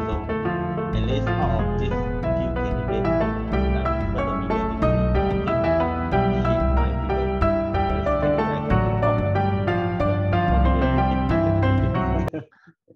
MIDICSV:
0, 0, Header, 1, 3, 480
1, 0, Start_track
1, 0, Key_signature, 0, "minor"
1, 0, Tempo, 323799
1, 666, Time_signature, 4, 2, 24, 8
1, 18210, End_track
2, 0, Start_track
2, 0, Title_t, "Grand piano"
2, 0, Program_c, 0, 0
2, 0, Note_on_c, 0, 57, 71
2, 0, Note_on_c, 0, 69, 72
2, 342, Note_off_c, 0, 57, 0
2, 344, Note_off_c, 0, 69, 0
2, 429, Note_on_c, 0, 57, 68
2, 433, Note_on_c, 0, 69, 78
2, 625, Note_off_c, 0, 57, 0
2, 627, Note_off_c, 0, 69, 0
2, 666, Note_on_c, 0, 53, 78
2, 669, Note_on_c, 0, 65, 75
2, 1060, Note_off_c, 0, 53, 0
2, 1062, Note_off_c, 0, 65, 0
2, 1147, Note_on_c, 0, 57, 69
2, 1150, Note_on_c, 0, 69, 66
2, 1541, Note_off_c, 0, 57, 0
2, 1542, Note_off_c, 0, 69, 0
2, 1631, Note_on_c, 0, 60, 61
2, 1636, Note_on_c, 0, 72, 63
2, 1826, Note_off_c, 0, 60, 0
2, 1829, Note_off_c, 0, 72, 0
2, 1875, Note_on_c, 0, 53, 81
2, 1880, Note_on_c, 0, 65, 90
2, 2266, Note_off_c, 0, 53, 0
2, 2269, Note_off_c, 0, 65, 0
2, 2352, Note_on_c, 0, 56, 69
2, 2360, Note_on_c, 0, 68, 75
2, 2744, Note_off_c, 0, 56, 0
2, 2749, Note_off_c, 0, 68, 0
2, 2829, Note_on_c, 0, 59, 68
2, 2834, Note_on_c, 0, 71, 76
2, 3222, Note_off_c, 0, 59, 0
2, 3225, Note_off_c, 0, 71, 0
2, 3309, Note_on_c, 0, 64, 72
2, 3317, Note_on_c, 0, 76, 75
2, 3702, Note_off_c, 0, 64, 0
2, 3707, Note_off_c, 0, 76, 0
2, 3792, Note_on_c, 0, 59, 70
2, 3797, Note_on_c, 0, 71, 78
2, 4184, Note_off_c, 0, 59, 0
2, 4187, Note_off_c, 0, 71, 0
2, 4269, Note_on_c, 0, 55, 73
2, 4274, Note_on_c, 0, 67, 70
2, 4465, Note_off_c, 0, 55, 0
2, 4468, Note_off_c, 0, 67, 0
2, 4508, Note_on_c, 0, 52, 77
2, 4512, Note_on_c, 0, 64, 76
2, 4518, Note_on_c, 0, 76, 85
2, 4705, Note_off_c, 0, 52, 0
2, 4707, Note_off_c, 0, 64, 0
2, 4710, Note_off_c, 0, 76, 0
2, 4751, Note_on_c, 0, 57, 81
2, 4755, Note_on_c, 0, 69, 72
2, 4758, Note_on_c, 0, 81, 71
2, 5143, Note_off_c, 0, 57, 0
2, 5146, Note_off_c, 0, 69, 0
2, 5148, Note_off_c, 0, 81, 0
2, 5228, Note_on_c, 0, 55, 78
2, 5232, Note_on_c, 0, 67, 79
2, 5237, Note_on_c, 0, 79, 81
2, 5622, Note_off_c, 0, 55, 0
2, 5624, Note_off_c, 0, 67, 0
2, 5627, Note_off_c, 0, 79, 0
2, 5709, Note_on_c, 0, 64, 77
2, 5711, Note_on_c, 0, 76, 83
2, 5720, Note_on_c, 0, 88, 83
2, 6102, Note_off_c, 0, 64, 0
2, 6103, Note_off_c, 0, 76, 0
2, 6108, Note_off_c, 0, 88, 0
2, 6194, Note_on_c, 0, 61, 74
2, 6198, Note_on_c, 0, 73, 79
2, 6203, Note_on_c, 0, 85, 79
2, 6585, Note_off_c, 0, 61, 0
2, 6587, Note_off_c, 0, 73, 0
2, 6590, Note_off_c, 0, 85, 0
2, 6669, Note_on_c, 0, 57, 80
2, 6673, Note_on_c, 0, 69, 80
2, 6679, Note_on_c, 0, 81, 79
2, 7062, Note_off_c, 0, 57, 0
2, 7064, Note_off_c, 0, 69, 0
2, 7068, Note_off_c, 0, 81, 0
2, 7145, Note_on_c, 0, 63, 81
2, 7152, Note_on_c, 0, 75, 84
2, 7157, Note_on_c, 0, 87, 78
2, 7540, Note_off_c, 0, 63, 0
2, 7543, Note_off_c, 0, 75, 0
2, 7546, Note_off_c, 0, 87, 0
2, 7626, Note_on_c, 0, 55, 83
2, 7631, Note_on_c, 0, 67, 82
2, 7637, Note_on_c, 0, 79, 83
2, 8020, Note_off_c, 0, 55, 0
2, 8023, Note_off_c, 0, 67, 0
2, 8026, Note_off_c, 0, 79, 0
2, 8112, Note_on_c, 0, 64, 82
2, 8115, Note_on_c, 0, 76, 80
2, 8119, Note_on_c, 0, 88, 79
2, 8307, Note_off_c, 0, 64, 0
2, 8309, Note_off_c, 0, 76, 0
2, 8310, Note_off_c, 0, 88, 0
2, 8353, Note_on_c, 0, 52, 90
2, 8359, Note_on_c, 0, 64, 88
2, 8362, Note_on_c, 0, 76, 82
2, 8547, Note_off_c, 0, 52, 0
2, 8551, Note_off_c, 0, 64, 0
2, 8553, Note_off_c, 0, 76, 0
2, 8594, Note_on_c, 0, 59, 82
2, 8598, Note_on_c, 0, 71, 77
2, 8601, Note_on_c, 0, 83, 75
2, 8985, Note_off_c, 0, 59, 0
2, 8987, Note_off_c, 0, 71, 0
2, 8989, Note_off_c, 0, 83, 0
2, 9075, Note_on_c, 0, 55, 87
2, 9079, Note_on_c, 0, 67, 84
2, 9081, Note_on_c, 0, 79, 82
2, 9465, Note_off_c, 0, 55, 0
2, 9468, Note_off_c, 0, 67, 0
2, 9469, Note_off_c, 0, 79, 0
2, 9554, Note_on_c, 0, 64, 82
2, 9557, Note_on_c, 0, 76, 80
2, 9560, Note_on_c, 0, 88, 83
2, 9944, Note_off_c, 0, 64, 0
2, 9946, Note_off_c, 0, 76, 0
2, 9948, Note_off_c, 0, 88, 0
2, 10029, Note_on_c, 0, 58, 77
2, 10032, Note_on_c, 0, 70, 76
2, 10036, Note_on_c, 0, 82, 76
2, 10421, Note_off_c, 0, 58, 0
2, 10424, Note_off_c, 0, 70, 0
2, 10426, Note_off_c, 0, 82, 0
2, 10509, Note_on_c, 0, 55, 72
2, 10514, Note_on_c, 0, 67, 77
2, 10519, Note_on_c, 0, 79, 77
2, 10902, Note_off_c, 0, 55, 0
2, 10905, Note_off_c, 0, 67, 0
2, 10908, Note_off_c, 0, 79, 0
2, 10992, Note_on_c, 0, 64, 82
2, 10997, Note_on_c, 0, 76, 84
2, 11002, Note_on_c, 0, 88, 84
2, 11383, Note_off_c, 0, 64, 0
2, 11386, Note_off_c, 0, 76, 0
2, 11389, Note_off_c, 0, 88, 0
2, 11474, Note_on_c, 0, 55, 77
2, 11477, Note_on_c, 0, 67, 82
2, 11481, Note_on_c, 0, 79, 85
2, 11864, Note_off_c, 0, 55, 0
2, 11866, Note_off_c, 0, 67, 0
2, 11869, Note_off_c, 0, 79, 0
2, 11947, Note_on_c, 0, 62, 74
2, 11952, Note_on_c, 0, 74, 76
2, 11957, Note_on_c, 0, 86, 80
2, 12144, Note_off_c, 0, 62, 0
2, 12146, Note_off_c, 0, 74, 0
2, 12149, Note_off_c, 0, 86, 0
2, 12190, Note_on_c, 0, 50, 77
2, 12192, Note_on_c, 0, 62, 83
2, 12196, Note_on_c, 0, 74, 77
2, 12385, Note_off_c, 0, 50, 0
2, 12387, Note_off_c, 0, 62, 0
2, 12389, Note_off_c, 0, 74, 0
2, 12424, Note_on_c, 0, 57, 80
2, 12426, Note_on_c, 0, 69, 77
2, 12432, Note_on_c, 0, 81, 79
2, 12819, Note_off_c, 0, 57, 0
2, 12820, Note_off_c, 0, 69, 0
2, 12824, Note_off_c, 0, 81, 0
2, 12902, Note_on_c, 0, 54, 77
2, 12907, Note_on_c, 0, 66, 83
2, 12913, Note_on_c, 0, 78, 77
2, 13298, Note_off_c, 0, 54, 0
2, 13300, Note_off_c, 0, 66, 0
2, 13304, Note_off_c, 0, 78, 0
2, 13376, Note_on_c, 0, 62, 83
2, 13380, Note_on_c, 0, 74, 78
2, 13384, Note_on_c, 0, 86, 79
2, 13774, Note_off_c, 0, 62, 0
2, 13776, Note_off_c, 0, 74, 0
2, 13779, Note_off_c, 0, 86, 0
2, 13859, Note_on_c, 0, 55, 81
2, 13861, Note_on_c, 0, 67, 77
2, 13867, Note_on_c, 0, 79, 79
2, 14256, Note_off_c, 0, 55, 0
2, 14257, Note_off_c, 0, 67, 0
2, 14260, Note_off_c, 0, 79, 0
2, 14337, Note_on_c, 0, 53, 81
2, 14344, Note_on_c, 0, 65, 79
2, 14345, Note_on_c, 0, 77, 83
2, 14734, Note_off_c, 0, 53, 0
2, 14738, Note_off_c, 0, 65, 0
2, 14739, Note_off_c, 0, 77, 0
2, 14821, Note_on_c, 0, 62, 83
2, 14828, Note_on_c, 0, 74, 83
2, 14831, Note_on_c, 0, 86, 86
2, 15217, Note_off_c, 0, 62, 0
2, 15221, Note_off_c, 0, 74, 0
2, 15223, Note_off_c, 0, 86, 0
2, 15304, Note_on_c, 0, 53, 80
2, 15309, Note_on_c, 0, 65, 87
2, 15313, Note_on_c, 0, 77, 79
2, 15699, Note_off_c, 0, 53, 0
2, 15702, Note_off_c, 0, 65, 0
2, 15704, Note_off_c, 0, 77, 0
2, 15784, Note_on_c, 0, 60, 80
2, 15787, Note_on_c, 0, 72, 77
2, 15795, Note_on_c, 0, 84, 78
2, 15982, Note_off_c, 0, 60, 0
2, 15984, Note_off_c, 0, 72, 0
2, 15988, Note_off_c, 0, 84, 0
2, 16028, Note_on_c, 0, 48, 85
2, 16033, Note_on_c, 0, 60, 89
2, 16038, Note_on_c, 0, 72, 89
2, 16225, Note_off_c, 0, 48, 0
2, 16227, Note_off_c, 0, 60, 0
2, 16231, Note_off_c, 0, 72, 0
2, 16271, Note_on_c, 0, 55, 79
2, 16275, Note_on_c, 0, 67, 79
2, 16276, Note_on_c, 0, 79, 79
2, 16663, Note_off_c, 0, 55, 0
2, 16665, Note_off_c, 0, 67, 0
2, 16666, Note_off_c, 0, 79, 0
2, 16756, Note_on_c, 0, 52, 87
2, 16759, Note_on_c, 0, 64, 81
2, 16765, Note_on_c, 0, 76, 82
2, 17146, Note_off_c, 0, 52, 0
2, 17148, Note_off_c, 0, 64, 0
2, 17151, Note_off_c, 0, 76, 0
2, 17231, Note_on_c, 0, 60, 85
2, 17234, Note_on_c, 0, 72, 87
2, 17238, Note_on_c, 0, 84, 79
2, 17623, Note_off_c, 0, 60, 0
2, 17625, Note_off_c, 0, 72, 0
2, 17627, Note_off_c, 0, 84, 0
2, 17706, Note_on_c, 0, 54, 77
2, 17711, Note_on_c, 0, 66, 82
2, 17717, Note_on_c, 0, 78, 81
2, 18100, Note_off_c, 0, 54, 0
2, 18103, Note_off_c, 0, 66, 0
2, 18106, Note_off_c, 0, 78, 0
2, 18210, End_track
3, 0, Start_track
3, 0, Title_t, "Upright bass"
3, 0, Program_c, 1, 32
3, 0, Note_on_c, 1, 40, 67
3, 164, Note_off_c, 1, 40, 0
3, 176, Note_on_c, 1, 38, 84
3, 1299, Note_off_c, 1, 38, 0
3, 1379, Note_on_c, 1, 33, 94
3, 2053, Note_off_c, 1, 33, 0
3, 2105, Note_on_c, 1, 28, 87
3, 3223, Note_off_c, 1, 28, 0
3, 3301, Note_on_c, 1, 35, 93
3, 3974, Note_off_c, 1, 35, 0
3, 4017, Note_on_c, 1, 33, 86
3, 5139, Note_off_c, 1, 33, 0
3, 5213, Note_on_c, 1, 36, 92
3, 5890, Note_off_c, 1, 36, 0
3, 5938, Note_on_c, 1, 30, 90
3, 7059, Note_off_c, 1, 30, 0
3, 7143, Note_on_c, 1, 35, 107
3, 7591, Note_off_c, 1, 35, 0
3, 7622, Note_on_c, 1, 38, 71
3, 7848, Note_off_c, 1, 38, 0
3, 7863, Note_on_c, 1, 40, 96
3, 8981, Note_off_c, 1, 40, 0
3, 9064, Note_on_c, 1, 35, 96
3, 9735, Note_off_c, 1, 35, 0
3, 9782, Note_on_c, 1, 36, 87
3, 10901, Note_off_c, 1, 36, 0
3, 10985, Note_on_c, 1, 43, 98
3, 11432, Note_off_c, 1, 43, 0
3, 11461, Note_on_c, 1, 40, 69
3, 11687, Note_off_c, 1, 40, 0
3, 11703, Note_on_c, 1, 38, 90
3, 12822, Note_off_c, 1, 38, 0
3, 12897, Note_on_c, 1, 33, 103
3, 13571, Note_off_c, 1, 33, 0
3, 13612, Note_on_c, 1, 31, 94
3, 14736, Note_off_c, 1, 31, 0
3, 14818, Note_on_c, 1, 43, 102
3, 15268, Note_off_c, 1, 43, 0
3, 15294, Note_on_c, 1, 38, 77
3, 15523, Note_off_c, 1, 38, 0
3, 15535, Note_on_c, 1, 36, 91
3, 16658, Note_off_c, 1, 36, 0
3, 16737, Note_on_c, 1, 43, 108
3, 17411, Note_off_c, 1, 43, 0
3, 17458, Note_on_c, 1, 35, 96
3, 18210, Note_off_c, 1, 35, 0
3, 18210, End_track
0, 0, End_of_file